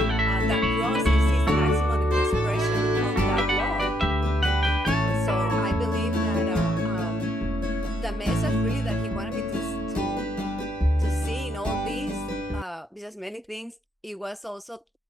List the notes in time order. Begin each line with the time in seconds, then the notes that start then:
Already playing: A1 E4 A4 C#5
0.00 A3 C#4 E4 A4
0.09 A4 F#5
0.19 A4 E5
0.40 A3 C#4 E4 A4
0.51 E4 C#5
0.62 B1 E4 C#5
0.83 A3 C#4 E4 A4
0.95 D4 B4
1.04 C#2 A3 C#4 E4 A4 C#5
1.26 A3 C#4 E4 A4
1.47 D2 D3 A3 D4 E4 F#4 A4 C#5 D5
1.68 D4 F#4 A4 D5
2.11 D4 F#4 A4 C5
2.29 A4 C#5
2.33 A1
2.53 D4 E4 F#4 A4
2.74 A3 D4 F#4 A4
2.95 B3 D4 F#4 A4
3.16 G1 G3 D4 F#4 G4 A4 B4 D5
3.36 G4 B4 E5
3.40 D4 G4 B4
3.49 A4 F#5
3.59 G4 E5
3.80 D4 F#4 G4 B4 D5
4.01 D2 G4 E5
4.23 D4 G4 B4
4.43 G3 D4 G4 B4 F#5
4.47 B4
4.63 B4 G5
4.67 D4 G4
4.85 A1 A2 E3 A3 C#4 E4 C#5 A5
5.08 A3 C#4 E4 C#5
5.28 E4 B4 D5
5.50 A3 C#4 E4 C#5
5.54 A4
5.71 E2
5.92 A3 C#4 E4 C#5
6.13 A3 C#4 E4 C#5
6.34 A3 C#4 E4 C#5
6.55 A1 A2 E3 A3 C#4 E4 C#5
6.77 A3 C#4 E4 C#5
6.98 A3 C#4 E4 C#5
7.20 A3 C#4 E4 C#5
7.41 E1
7.62 A3 C#4 E4 C#5
7.83 A3 C#4 E4 C#5
8.25 A1 A2 E3 A3 C#4 E4 C#5
8.46 A3 C#4 E4 C#5
8.68 A3 C#4 E4 C#5
8.89 A3 C#4 E4 C#5
9.11 E1
9.32 A3 C#4 E4 C#5
9.52 A3 C#4 E4 C#5
9.95 G1 G3 D4 G4 B4
10.17 D4 G4 B4
10.37 G3 D4 G4 B4
10.58 D4 G4 B4
10.81 D2
11.02 D4 G4 B4
11.22 G3 D4 G4 B4
11.65 G1 G3 D4 G4 B4
11.86 D4 G4 B4
12.07 G3 D4 G4 B4
12.28 D4 G4 B4
12.50 D2